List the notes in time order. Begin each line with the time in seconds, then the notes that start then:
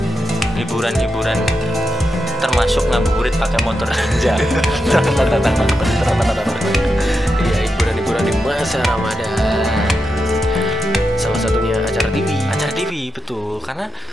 Already playing: A2 E3 B3 G4
0.03 E3
0.16 D3, cabasa
0.25 E3, closed hi-hat, cabasa
0.30 cabasa
0.34 cabasa
0.42 B3 G5, finger snap, kick, closed hi-hat, cabasa
0.55 B3, low conga
0.69 D3, closed hi-hat, cabasa
0.78 closed hi-hat, cabasa
0.82 G3, cabasa
0.87 closed hi-hat, cabasa
0.95 A1 A3 C4 E5, kick, closed hi-hat, cabasa
0.99 closed hi-hat
1.08 C4 E4
1.13 B4
1.20 C4 C5, cabasa
1.35 A3, closed hi-hat, low conga, cabasa
1.48 E3, finger snap, kick, closed hi-hat, cabasa
1.61 A3
1.74 E4 G5, cabasa
1.87 E4, closed hi-hat, cabasa
2.00 E3, kick, closed hi-hat, cabasa
2.13 C4, low conga
2.27 C4, cabasa
2.40 C4, closed hi-hat, cabasa
2.44 closed hi-hat
2.49 closed hi-hat
2.53 E1 C4 B4, finger snap, kick, closed hi-hat, cabasa
2.58 closed hi-hat
2.62 closed hi-hat
2.67 A3
2.79 E3, closed hi-hat, cabasa
2.93 A3, closed hi-hat, low conga, cabasa
3.05 E4 E6, kick, closed hi-hat, cabasa
3.19 E4
3.32 E3, cabasa
3.45 C4, closed hi-hat, cabasa
3.58 D2 C4, finger snap, kick, closed hi-hat
3.66 cabasa
3.72 C4, low conga
3.85 C4 G5, cabasa
3.98 A3, closed hi-hat
4.11 E3, kick, closed hi-hat, cabasa
4.25 A3
4.38 E3, closed hi-hat
4.51 E3, closed hi-hat, low conga, cabasa
4.64 A3 B5, finger snap, kick, cabasa
4.78 A4
4.90 C2 A3 B5, closed hi-hat, cabasa
5.04 A4, closed hi-hat, cabasa
5.16 C2 C4 E5, kick, closed hi-hat, cabasa
5.30 G3 E5
5.43 E3, cabasa
5.49 G4
5.56 G3, closed hi-hat, cabasa
5.69 E4, finger snap, kick, closed hi-hat, cabasa
5.82 E4 D5, low conga
5.95 E3 G5
6.03 cabasa
6.09 C4, closed hi-hat
6.22 C4, kick, closed hi-hat, cabasa
6.35 C4
6.48 C4, cabasa
6.61 G3, closed hi-hat, low conga, cabasa
6.74 G1 E3 B4, finger snap, kick, closed hi-hat, cabasa
6.87 G3
7.00 E4, closed hi-hat, cabasa
7.14 E4, closed hi-hat, cabasa
7.27 E3 E6, kick, closed hi-hat, cabasa
7.40 C4, low conga
7.53 C4, cabasa
7.66 C4, closed hi-hat, cabasa
7.80 E2 C4, finger snap, kick, closed hi-hat, cabasa
7.93 G3
8.06 E3 G5, cabasa
8.19 G3, closed hi-hat, low conga, cabasa
8.32 E4, kick, closed hi-hat, cabasa
8.45 E4
8.58 E3, cabasa
8.71 C4, closed hi-hat, cabasa
8.85 C4 B5, finger snap, kick, closed hi-hat, cabasa
8.98 C4, low conga
9.11 C4, closed hi-hat, cabasa
9.24 G3, closed hi-hat
9.37 D2 D3 D4 E5, kick, closed hi-hat, cabasa
9.51 G3
9.64 D4 A4, cabasa
9.77 D4, low conga
9.90 D3 G5, finger snap, kick, closed hi-hat, cabasa
10.04 A3
10.16 A3 G5, cabasa
10.26 closed hi-hat, cabasa
10.30 A3, cabasa
10.34 cabasa
10.42 A3, kick, closed hi-hat, cabasa
10.55 G3, low conga
10.69 D3
10.82 G3, closed hi-hat, cabasa
10.95 A1 D4 B4, finger snap, kick, closed hi-hat, cabasa
11.08 D4
11.21 D3, closed hi-hat, cabasa
11.35 A3, closed hi-hat, low conga, cabasa
11.48 A3 E6, kick, closed hi-hat, cabasa
11.62 A3
11.74 A3, closed hi-hat
11.87 G3, closed hi-hat, cabasa
12.00 G2 D3, finger snap, kick, closed hi-hat, cabasa
12.14 G3, low conga
12.27 D4 G5, closed hi-hat, cabasa
12.40 D4, closed hi-hat, cabasa
12.53 D3, closed hi-hat, cabasa
12.62 closed hi-hat
12.67 A3, closed hi-hat
12.79 G3, closed hi-hat, cabasa